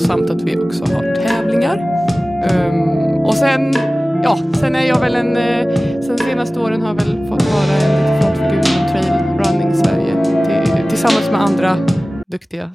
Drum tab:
CC |------|------|------|x-----|
HH |x-xx-x|x-xx-x|x-xx-x|xxxxxx|
SD |---r--|---r--|---r--|---o--|
BD |o-o--o|o----o|o-o--o|o-o---|

CC |------|
HH |xxxxxx|
SD |---o--|
BD |o-o--o|